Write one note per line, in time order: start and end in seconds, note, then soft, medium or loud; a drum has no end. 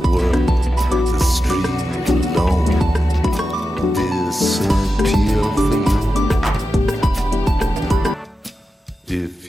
0.00 2.33 B3 medium
0.04 0.44 B1 loud
0.04 4.66 D3 medium
0.04 4.66 F#3 medium
0.04 4.66 F#4 loud
0.04 0.17 B5 medium
0.04 kick loud
0.04 shaker medium
0.19 shaker medium
0.32 0.45 F#3 medium
0.32 0.45 B3 medium
0.32 0.45 D4 medium
0.32 0.45 F#4 medium
0.32 cross-stick medium
0.32 closed hi-hat medium
0.32 shaker medium
0.48 0.88 B1 loud
0.48 0.61 A5 medium
0.48 kick medium
0.48 shaker medium
0.63 shaker medium
0.77 0.90 B5 medium
0.77 shaker medium
0.91 1.18 A1 loud
0.91 1.03 F#3 medium
0.91 1.03 B3 medium
0.91 1.03 D4 medium
0.91 1.03 F#4 medium
0.91 1.05 D6 medium
0.91 closed hi-hat medium
0.91 shaker soft
1.06 shaker medium
1.21 1.48 B1 loud
1.21 1.34 B5 medium
1.21 kick loud
1.21 shaker medium
1.35 shaker soft
1.49 1.61 F#3 medium
1.49 1.61 B3 medium
1.49 1.61 D4 medium
1.49 1.62 F#4 medium
1.49 1.63 D6 medium
1.49 closed hi-hat medium
1.49 shaker medium
1.64 cross-stick medium
1.64 shaker medium
1.79 shaker medium
1.93 shaker medium
2.07 2.21 B1 medium
2.07 2.19 F#3 medium
2.07 2.19 B3 medium
2.07 2.20 D4 medium
2.07 2.20 F#4 loud
2.07 closed hi-hat medium
2.07 shaker soft
2.23 shaker medium
2.37 2.77 D2 loud
2.37 4.68 A3 medium
2.37 2.63 B5 loud
2.37 kick loud
2.37 shaker medium
2.52 shaker medium
2.65 2.77 F#3 medium
2.65 2.78 A3 medium
2.65 2.78 D4 medium
2.65 2.78 F#4 medium
2.65 closed hi-hat medium
2.65 shaker medium
2.80 3.21 D2 medium
2.80 2.94 A5 medium
2.80 kick medium
2.80 shaker medium
2.95 cross-stick medium
2.95 shaker medium
3.10 shaker medium
3.23 3.36 F#3 medium
3.23 3.36 A3 medium
3.23 3.36 D4 medium
3.23 3.36 F#4 medium
3.23 3.38 B5 medium
3.23 kick medium
3.23 closed hi-hat medium
3.23 shaker medium
3.39 3.52 C#6 medium
3.39 cross-stick medium
3.39 shaker medium
3.53 3.67 D6 medium
3.82 3.94 F#3 medium
3.82 3.94 A3 medium
3.82 3.95 D4 medium
3.82 3.95 F#4 medium
3.97 4.10 B5 medium
4.12 4.53 A5 medium
4.40 4.52 F#3 medium
4.40 4.52 A3 medium
4.40 4.53 D4 medium
4.40 4.53 A4 medium
4.70 5.10 G1 loud
4.70 7.01 D3 medium
4.70 7.01 A3 medium
4.70 8.14 B3 medium
4.70 8.14 G4 medium
4.70 4.83 B5 medium
4.70 kick loud
4.70 crash medium
4.70 shaker medium
4.85 shaker medium
4.85 shaker soft
4.98 5.10 A3 medium
4.98 5.11 B3 medium
4.98 5.11 D4 medium
4.98 5.11 G4 medium
4.98 cross-stick medium
4.98 closed hi-hat medium
4.98 shaker medium
5.14 5.41 G1 medium
5.14 5.27 A5 medium
5.14 kick loud
5.14 shaker medium
5.28 shaker medium
5.42 5.56 B5 medium
5.42 shaker medium
5.57 5.71 F#1 loud
5.57 5.63 D4 medium
5.57 5.64 G4 medium
5.57 5.70 D6 medium
5.57 closed hi-hat medium
5.57 shaker soft
5.57 shaker medium
5.72 5.83 A3 medium
5.72 5.84 B3 medium
5.72 5.84 D4 medium
5.72 5.84 G4 medium
5.72 shaker medium
5.86 6.27 G1 medium
5.86 5.99 B5 medium
5.86 kick loud
5.86 shaker medium
6.01 shaker soft
6.01 shaker medium
6.15 6.27 A3 medium
6.15 6.27 B3 medium
6.15 6.28 D4 medium
6.15 6.28 G4 medium
6.15 6.29 D6 medium
6.15 closed hi-hat medium
6.15 shaker soft
6.30 6.57 G1 loud
6.30 kick medium
6.30 cross-stick medium
6.30 shaker medium
6.45 clap loud
6.45 shaker medium
6.59 shaker medium
6.73 6.87 F#1 medium
6.73 6.85 A3 medium
6.73 6.86 B3 medium
6.73 6.86 D4 medium
6.73 6.86 G4 loud
6.73 kick medium
6.73 closed hi-hat medium
6.73 shaker medium
6.88 cross-stick medium
6.88 shaker medium
7.03 7.43 E1 loud
7.03 8.14 E3 medium
7.03 8.14 G3 medium
7.03 7.29 B5 loud
7.03 kick loud
7.03 shaker medium
7.18 shaker soft
7.18 shaker medium
7.32 7.44 G3 medium
7.32 7.44 B3 medium
7.32 7.44 E4 medium
7.32 7.44 G4 medium
7.32 closed hi-hat medium
7.32 shaker medium
7.47 7.74 E1 loud
7.47 7.60 A5 medium
7.47 kick medium
7.47 shaker medium
7.61 cross-stick medium
7.61 shaker medium
7.76 high timbale medium
7.76 shaker soft
7.76 shaker medium
7.90 8.04 F#1 medium
7.90 7.96 E4 medium
7.90 7.97 G4 medium
7.90 8.04 B5 medium
7.90 kick loud
7.90 closed hi-hat medium
7.90 shaker soft
7.90 shaker medium
8.05 8.14 G3 medium
8.05 8.14 B3 medium
8.05 8.14 E4 medium
8.05 8.14 G4 medium
8.05 8.14 B5 medium
8.05 cross-stick loud
8.05 shaker medium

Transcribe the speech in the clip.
work the street alone, I'll disappear for you. If